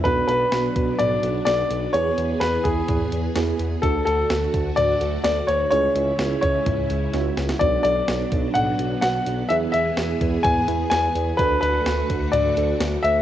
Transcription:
<<
  \new Staff \with { instrumentName = "Grand piano" } { \time 4/4 \key e \mixolydian \tempo 4 = 127 b'8 b'4. d''4 d''4 | cis''4 b'8 gis'4. r4 | a'8 a'4. d''4 d''8 cis''8 | cis''4. cis''2 r8 |
d''8 d''4. fis''4 fis''4 | e''8 e''4. gis''4 gis''4 | b'8 b'4. d''4. e''8 | }
  \new Staff \with { instrumentName = "FM electric piano" } { \time 4/4 \key e \mixolydian <b d' fis'>1 | <b e' gis'>2. <b e' gis'>4 | <d' fis' a'>1 | <cis' e' gis'>2. <cis' e' fis'>4 |
<b d' fis'>1 | <b e' gis'>2~ <b e' gis'>8 <b e' b'>4. | <d' fis' a'>2~ <d' fis' a'>8 <d' fis' a'>4. | }
  \new Staff \with { instrumentName = "String machine" } { \time 4/4 \key e \mixolydian << { <fis d'>1 | <e gis'>1 | <d fis'>1 | <cis e'>1 |
<fis d'>1 | <e gis'>1 | <d fis'>1 | } \\ { b1~ | b1 | a1 | gis1 |
b1~ | b1 | a1 | } >> }
  \new Staff \with { instrumentName = "Analog synth bass" } { \clef bass \time 4/4 \key e \mixolydian b,,8 b,,8 b,,8 b,,8 b,,8 b,,8 b,,8 b,,8 | e,8 e,8 e,8 e,8 e,8 e,8 e,8 e,8 | d,8 d,8 d,8 d,8 d,8 d,8 d,8 d,8 | cis,8 cis,8 cis,8 cis,8 cis,8 cis,8 cis,8 cis,8 |
b,,8 b,,8 b,,8 b,,8 b,,8 b,,8 b,,8 b,,8 | e,8 e,8 e,8 e,8 e,8 e,8 e,8 e,8 | d,8 d,8 d,8 d,8 d,8 d,8 d,8 d,8 | }
  \new DrumStaff \with { instrumentName = "Drums" } \drummode { \time 4/4 <hh bd>8 hh8 <hh sn>8 <hh bd>8 <hh toml>8 hh8 <hh sn>8 hh8 | hh8 hh8 <hh sn>8 <hh bd>8 <hh bd toml>8 hh8 <hh sn>8 hh8 | <hh bd>8 hh8 <hh sn>8 <hh bd>8 <hh toml>8 hh8 <hh sn>8 hh8 | hh8 hh8 <hh sn>8 <hh bd>8 <hh bd toml>8 hh8 <hh sn>8 <hh sn>16 sn16 |
<hh bd>8 hh8 <hh sn>8 <hh bd>8 <hh toml>8 hh8 <hh sn>8 hh8 | hh8 hh8 <hh sn>8 <hh bd>8 <hh bd toml>8 hh8 <hh sn>8 hh8 | <hh bd>8 hh8 <hh sn>8 <hh bd>8 <hh toml>8 hh8 <hh sn>8 hh8 | }
>>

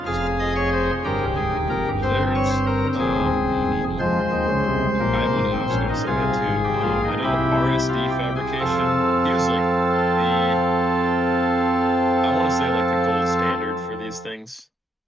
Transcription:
<<
  \new Staff \with { instrumentName = "Pipe organ" } { \time 6/8 \key c \phrygian \tempo 4. = 54 << { f''8 ees''16 des''16 c''8 bes'8 aes'8 bes'8 | c''8 des''16 c''16 bes'8 aes'4. | c''2. | aes'4. g'4. |
<c' a'>2.~ | <c' a'>2. | } \\ { aes'4. g'4. | c'2. | aes4. bes8. c'16 des'16 ees'16 | f'8. g'16 f'16 ees'16 e'8. f'16 g'16 aes'16 |
f'2.~ | f'2. | } >> }
  \new Staff \with { instrumentName = "Pipe organ" } { \clef bass \time 6/8 \key c \phrygian <f,, f,>4. <g,, g,>16 <c,, c,>16 <des,, des,>16 <ees,, ees,>16 <f,, f,>16 <g,, g,>16~ | <g,, g,>4. <f,, f,>16 <ees,, ees,>16 <des,, des,>16 <c,, c,>16 <ees,, ees,>16 <f,, f,>16 | <f, f>8 <ees, ees>16 <des, des>16 <c, c>8 <bes,, bes,>8 <aes,, aes,>8 <bes,, bes,>8 | <c, c>8 <aes,, aes,>8 <bes,, bes,>8 <c, c>4. |
<f, f>2.~ | <f, f>2. | }
>>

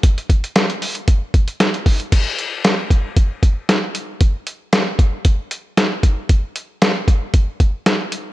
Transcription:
\new DrumStaff \with { instrumentName = "Drums" } \drummode { \time 4/4 \tempo 4 = 115 <hh bd>16 hh16 <hh bd>16 hh16 <hh sn>16 hh16 hho16 hh16 <hh bd>8 <hh bd>16 hh16 <hh sn>16 hh16 <hho bd>16 hh16 | <cymc hh bd>8 hh8 <hh sn>8 <hh bd>8 <hh bd>8 <hh bd>8 <hh sn>8 hh8 | <hh bd>8 hh8 <hh sn>8 <hh bd>8 <hh bd>8 hh8 <hh sn>8 <hh bd>8 | <hh bd>8 hh8 <hh sn>8 <hh bd>8 <hh bd>8 <hh bd>8 <hh sn>8 hh8 | }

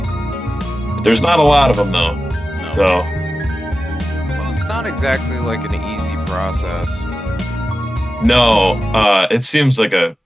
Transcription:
<<
  \new Staff \with { instrumentName = "Synth bell" } { \time 4/4 \key ees \mixolydian \tempo 4 = 106 ees'''4 des'''2 f'''4 | g'''4 bes'''8.~ bes'''32 aes'''32 g'''2 | f'''4 ees'''2 ees'''4 | f'''4. des'''2~ des'''8 | }
  \new Staff \with { instrumentName = "Synth texture" } { \time 4/4 \key ees \mixolydian r1 | r8 g''2~ g''8 g''4~ | g''4 ees''2. | r2 r8 f''4. | }
  \new Staff \with { instrumentName = "Clean electric guitar" } { \time 4/4 \key ees \mixolydian ees'8 des'8 ees'4 ees'8 des'8 ees'8 des'8 | ees'8 des'8 ees'4 ees'8 des'8 ees'8 c'8 | ees'8 des'8 ees'4 ees'8 des'8 ees'8 c'8 | ees'8 des'8 ees'4 ees'8 des'8 ees'8 des'8 | }
  \new Staff \with { instrumentName = "Ambient pad" } { \time 4/4 \key ees \mixolydian << { <aes bes g'>1 | <g bes ees'>1~ | <g bes ees'>1 | <aes bes f'>1 | } \\ { des1~ | des1~ | des1 | des1 | } >> }
  \new Staff \with { instrumentName = "Picked electric bass" } { \clef bass \time 4/4 \key ees \mixolydian bes,,8 r16 bes,,16 bes,,8 bes,8. r16 bes,,8 bes,,8 des,8 | ees,8 r16 ees,16 ees,8 ees8. r16 ees,8 ees,8 des,8 | ees,8 r16 ees,16 ees,8 ees8. r16 ees,8 ees,8 aes,,8 | bes,,8 r16 bes,,16 bes,,8 bes,8. r16 bes,,8 bes,,8 aes,,8 | }
  \new DrumStaff \with { instrumentName = "Drums" } \drummode { \time 4/4 tomfh8. tomfh16 sn8 tomfh8 tomfh4 sn8 <bd tomfh>8 | <bd tomfh>8. tomfh16 sn8 tomfh8 <bd tomfh>8 bd8 sn4 | tomfh8. tomfh16 sn8 tomfh8 <bd tomfh>4 sn8 bd8 | <bd tomfh>8. tomfh16 sn8 tomfh8 <bd tomfh>8 bd8 sn4 | }
>>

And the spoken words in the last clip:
There's not a lot of them though, No. so Well, it's not exactly like an easy process. no. Uh, it seems like a.